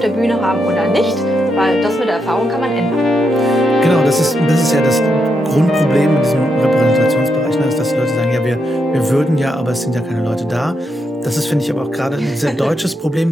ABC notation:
X:1
M:3/4
L:1/16
Q:1/4=83
K:Gdor
V:1 name="French horn"
d6 c2 B2 A2 | G2 F2 G6- G A | [K:Bb] B2 c4 z2 e c d2 | c6 B2 c4 |
G2 B2 A F G2 F2 A2 | B8 z4 |]
V:2 name="French horn"
B,4 A,2 G,2 B,2 z2 | B,8 D2 C2 | [K:Bb] B,4 A,4 G,4 | B,4 C2 D4 z2 |
C4 B,4 C4 | D4 G2 F2 G2 A2 |]
V:3 name="French horn"
C4 B,2 C2 D2 z2 | B,4 D2 C6 | [K:Bb] B,4 A,2 G,6 | C4 E2 D2 C2 B,2 |
C6 z2 C4 | D8- D2 z2 |]
V:4 name="French horn" clef=bass
G,,8- G,,2 z2 | B,,12 | [K:Bb] E,12- | E,8- E,2 z2 |
=E,4 F,8 | B,,8- B,,2 z2 |]